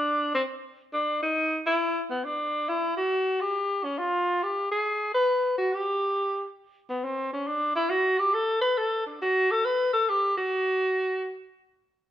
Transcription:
Already playing: D4
0.35 C4
0.93 D4
1.22 D#4
1.66 E4
2.10 B3
2.24 D4
2.69 E4
2.97 F#4
3.41 G4
3.84 C#4
3.98 F4
4.43 G4
4.71 G#4
5.14 B4
5.58 F#4
5.73 G4
6.89 B3
7.04 C4
7.33 C#4
7.47 D4
7.75 E4
7.90 F#4
8.18 G4
8.34 A4
8.61 B4
8.77 A4
9.06 D4
9.21 F#4
9.51 A4
9.65 B4
9.93 A4
10.09 G4
10.37 F#4

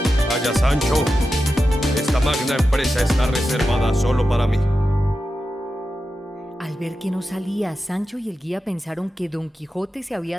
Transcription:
Already playing: F3 A#3 D4 G4 G5
0.05 A#4, kick, snare, closed hi-hat, shaker
0.19 A#1 D5, closed hi-hat, shaker
0.30 F5, open hi-hat
0.44 A#4, closed hi-hat, high conga, shaker
0.56 D2 D5, kick, closed hi-hat, shaker
0.70 F5, closed hi-hat, muted conga, shaker
0.81 A#1 F3 A#3 D4 G4 A#4, open hi-hat, high conga
0.95 F2 A#4, closed hi-hat, shaker
1.06 D2 A4, kick, snare, closed hi-hat, shaker
1.20 A#4, closed hi-hat, high conga, shaker
1.32 D2 A4, open hi-hat
1.46 D3, closed hi-hat, shaker
1.57 D2 D3 A3 C4 D4 A4, kick, closed hi-hat, high conga, shaker
1.71 A4, closed hi-hat, shaker
1.83 D2 D4, snare, open hi-hat
1.97 D4, closed hi-hat, muted conga, high conga, shaker
2.08 D4, kick, snare, closed hi-hat, shaker
2.22 D2 F4, open hi-hat, shaker
2.34 A4, open hi-hat
2.47 D4, closed hi-hat, high conga, shaker
2.59 F4, kick, closed hi-hat, shaker
2.73 A4, muted fingered electric bass stroke, closed hi-hat, shaker
2.84 D2 D4, open hi-hat, muted conga, high conga
2.98 A1 D4, closed hi-hat, shaker
3.10 D3 A3 C4 G4, kick, snare, closed hi-hat, shaker
3.24 C2 D4, closed hi-hat, high conga, shaker
3.35 D2 A4, open hi-hat, low conga
3.49 D3, closed hi-hat, shaker
3.60 G1 F3 A#3 D4 G4, snare, clap, floor tom

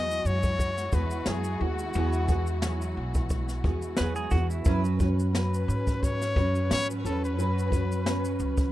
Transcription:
Already playing: E2 F#3 G#3 B3 E4 F#4 G#4 D#5
0.11 shaker
0.25 F#2 C#5, shaker
0.43 kick, shaker
0.59 kick, shaker
0.77 snare, shaker
0.92 E2 B3 F#4 G#4 B4, kick, shaker
1.11 shaker
1.26 F#2 F#3 B3 F#4 G#4, snare, shaker
1.44 shaker
1.60 D#2 B3 F#4 G#4
1.79 shaker
1.94 E2 E3 F#3 B3 F#4 G#4, shaker
2.13 shaker
2.28 B3 F#4 G#4, kick, shaker
2.47 shaker
2.62 F#3 B3 F#4 G#4, snare, shaker
2.82 shaker
2.97 B1
3.14 kick, shaker
3.30 kick, shaker
3.48 snare, shaker
3.64 E2 B3 F#4 G#4, kick
3.82 shaker
3.97 E2 F#3 B3 F#4 B4, snare, shaker
4.01 G#4
4.16 G#4, shaker
4.31 E2 F#4 G#4, kick, shaker
4.35 B3
4.50 E4, shaker
4.65 F#2 F#3 C#4 F#4 B4, kick, shaker
4.85 shaker
4.99 C#4 F#4 B4, kick, shaker
5.19 shaker
5.32 F#3 C#4 F#4 B4, snare, shaker
5.54 shaker
5.68 G#2, shaker
5.87 kick, shaker
6.03 C#5, kick, shaker
6.22 snare, shaker
6.35 F#2 C#4 F#4 B4, kick
6.55 shaker
6.69 G#2 F#3 C#4 F#4 B4 C#5, snare, shaker
6.90 shaker
7.03 E2 C#4 F#4 A4 B4, shaker
7.25 B4, shaker
7.37 F#2 F#3 C#4 F#4 B4, shaker
7.59 shaker
7.70 C#4 F#4 B4, kick, shaker
7.92 shaker
8.04 F#3 C#4 F#4 B4, snare, shaker
8.25 shaker
8.40 C#2, shaker
8.57 kick, shaker

